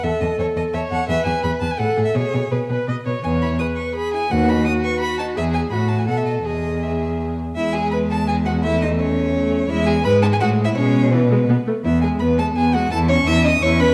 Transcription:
<<
  \new Staff \with { instrumentName = "Violin" } { \time 3/4 \key e \major \tempo 4 = 168 e''8 dis''8 cis''8 dis''8 e''8 fis''8 | e''8 gis''8 b''8 a''16 gis''16 \tuplet 3/2 { fis''4 e''8 } | cis''4 b'4. r8 | gis''8 b''8 dis'''8 cis'''8 b''8 gis''8 |
fis''8 b''8 dis'''8 cis'''8 b''8 a''8 | e''8 gis''8 b''8 a''16 gis''16 fis''16 e''16 dis''8 | dis''4 e''4 r4 | e''8 gis''8 b''8 a''8 gis''8 fis''8 |
e''8 dis''8 cis''2 | e''8 gis''8 b''8 a''16 gis''16 \tuplet 3/2 { fis''4 e''8 } | cis''4 b'4. r8 | e''8 gis''8 b''8 a''8 gis''8 fis''8 |
a''8 cis'''8 e'''8 dis'''8 cis'''8 b''8 | }
  \new Staff \with { instrumentName = "Violin" } { \time 3/4 \key e \major a'8 a'8 a'8 a'8 a'8 a'8 | gis'8 gis'8 gis'8 gis'8 gis'8 gis'8 | gis'8 gis'8 gis'8 gis'8 b'8 b'8 | b8 e'8 gis'8 b'8 gis'8 e'8 |
b8 dis'8 fis'8 b'8 fis'8 dis'8 | gis'4 fis'4 a'4 | gis'4 gis'4. r8 | e'8 gis'8 b'8 a'8 gis'8 fis'8 |
e'8 dis'8 cis'2 | e'8 gis'8 b'8 a'16 gis'16 \tuplet 3/2 { fis'4 e'8 } | cis'4 b4. r8 | e'8 gis'8 b'8 a'8 gis'8 fis'8 |
a'8 cis''8 e''8 dis''8 cis''8 b'8 | }
  \new Staff \with { instrumentName = "Viola" } { \time 3/4 \key e \major a'2 cis''4 | b'2 a'4 | gis'4 gis'8 b'8 dis''8 cis''8 | cis''4 b'4 gis'4 |
fis'2. | gis'4 fis'4 a'4 | gis'2~ gis'8 r8 | gis2. |
a2 a4 | gis4 gis4 gis4 | gis4 e8 gis8 b8 a8 | b8 gis8 b8 gis8 b8 gis8 |
e'8 cis'8 e'8 cis'8 e'8 cis'8 | }
  \new Staff \with { instrumentName = "Cello" } { \clef bass \time 3/4 \key e \major e,8 e,8 e,8 e,8 e,8 e,8 | e,8 e,8 e,8 e,8 a,8 a,8 | b,8 b,8 b,8 b,8 b,8 b,8 | e,4 r2 |
dis,4 r2 | e,4 a,4 b,4 | e,2~ e,8 r8 | e,2.~ |
e,2. | e,4 gis,4 a,4 | b,2 b,8 r8 | e,4 e,4 e,4 |
e,4 e,4 e,4 | }
>>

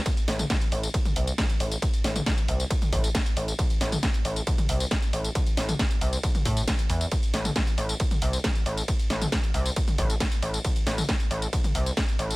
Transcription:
<<
  \new Staff \with { instrumentName = "Analog synth bass" } { \clef bass \time 4/4 \key a \minor \tempo 4 = 136 r8 a,,8 r8 a,,8 r8 c,8 r8 a,,8 | r8 a,,8 r8 c,8 r8 a,,8 r8 a,,8 | r8 a,,8 r8 a,,8 r8 c,8 r8 a,,8 | r8 a,,8 r8 c,8 r8 a,8 r8 e,8 |
r8 a,,8 r8 a,,8 r8 c,8 r8 a,,8 | r8 a,,8 r8 c,8 r8 a,,8 r8 a,,8 | r8 a,,8 r8 a,,8 r8 c,8 r8 a,,8 | }
  \new DrumStaff \with { instrumentName = "Drums" } \drummode { \time 4/4 <hh bd cymr tamb>16 <hh tamb>16 <hho sn>16 <hh tamb toml>16 <hh bd cymr sn tamb>16 <hh tamb>16 hho16 <hh tamb>16 <hh bd cymr tamb>16 <hh tamb toml>16 hho16 <hh tamb>16 <hh bd cymr sn tamb>16 <hh tamb>16 hho16 <hh tamb>16 | <hh bd cymr tamb>16 <hh tamb>16 <hho sn>16 <hh tamb toml>16 <hh bd cymr sn tamb>16 <hh tamb>16 hho16 <hh tamb>16 <hh bd cymr tamb>16 <hh tamb toml>16 <hho bd>16 <hh tamb>16 <hh bd cymr sn tamb>16 <hh tamb>16 hho16 <hh tamb>16 | <hh bd cymr tamb>16 <hh tamb>16 <hho sn>16 <hh tamb toml>16 <hh bd cymr sn tamb>16 <hh tamb>16 hho16 <hh tamb>16 <hh bd cymr tamb>16 <hh tamb toml>16 hho16 <hh tamb>16 <hh bd cymr sn tamb>16 <hh tamb>16 hho16 <hh tamb>16 | <hh bd cymr tamb>16 <hh tamb>16 <hho sn>16 <hh tamb toml>16 <hh bd cymr sn tamb>16 <hh tamb>16 hho16 <hh tamb>16 <hh bd cymr tamb>16 <hh tamb toml>16 <hho bd>16 <hh tamb>16 <hh bd cymr sn tamb>16 <hh tamb>16 hho16 <hh tamb>16 |
<hh bd cymr tamb>16 <hh tamb>16 <hho sn>16 <hh tamb toml>16 <hh bd cymr sn tamb>16 <hh tamb>16 hho16 <hh tamb>16 <hh bd cymr tamb>16 <hh tamb toml>16 hho16 <hh tamb>16 <hh bd cymr sn tamb>16 <hh tamb>16 hho16 <hh tamb>16 | <hh bd cymr tamb>16 <hh tamb>16 <hho sn>16 <hh tamb toml>16 <hh bd cymr sn tamb>16 <hh tamb>16 hho16 <hh tamb>16 <hh bd cymr tamb>16 <hh tamb toml>16 <hho bd>16 <hh tamb>16 <hh bd cymr sn tamb>16 <hh tamb>16 hho16 <hh tamb>16 | <hh bd cymr tamb>16 <hh tamb>16 <hho sn>16 <hh tamb toml>16 <hh bd cymr sn>16 <hh tamb>16 hho16 <hh tamb>16 <hh bd cymr tamb>16 <hh tamb toml>16 hho16 <hh tamb>16 <hh bd cymr sn tamb>16 <hh tamb>16 hho16 <hh tamb>16 | }
>>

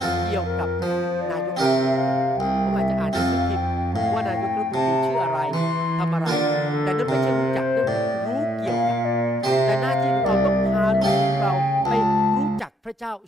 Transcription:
<<
  \new Staff \with { instrumentName = "Flute" } { \time 4/4 \key f \major \tempo 4 = 76 f''8 bes'8 c''8 d''8 e''8 f''8 g''8 e''8 | f''8 g''8 f''8 g''8 a''8 bes''8 c'''8 r8 | \key bes \lydian d''8 a'8 bes'8 c''8 d''8 e''8 f''8 d''8 | e''8 f''8 d''8 e''8 f''8 g''8 a''4 | }
  \new Staff \with { instrumentName = "Harpsichord" } { \time 4/4 \key f \major <c' f' a'>2 <c' g' bes'>2 | <c' f' a'>1 | \key bes \lydian <bes f' bes'>1 | <g' c''>2 <a g' a'>2 | }
  \new Staff \with { instrumentName = "Harpsichord" } { \clef bass \time 4/4 \key f \major f,4 f4 c4 c,4 | f,4 a,4 c4 e4 | \key bes \lydian d4 c4 a,4 bes,4 | c4 c,4 cis4 cis,4 | }
  \new Staff \with { instrumentName = "Cello" } { \clef bass \time 4/4 \key f \major f,4 f4 c4 c,4 | f,4 a,4 c4 e4 | \key bes \lydian d4 c4 a,4 bes,4 | c4 c,4 cis4 cis,4 | }
>>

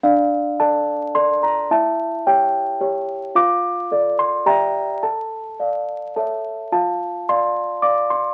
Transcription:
\new Staff \with { instrumentName = "Celesta" } { \time 3/4 \key d \minor \tempo 4 = 108 << { f''4 a''4 c'''8 bes''8 | a''4 g''4. r8 | d'''4. c'''8 bes''4 | a''2~ a''8 r8 |
a''4 c'''4 d'''8 c'''8 | } \\ { <d' d''>4 <a' d''>4 <a' d''>4 | <e' e''>4 <g' cis''>4 <g' cis''>4 | <f' f''>4 <a' d''>4 <g' d'' e'' g''>4 | a'4 <d'' f''>4 <a' cis'' e'' a''>4 |
<f' f''>4 <d'' f''>4 <d'' f''>4 | } >> }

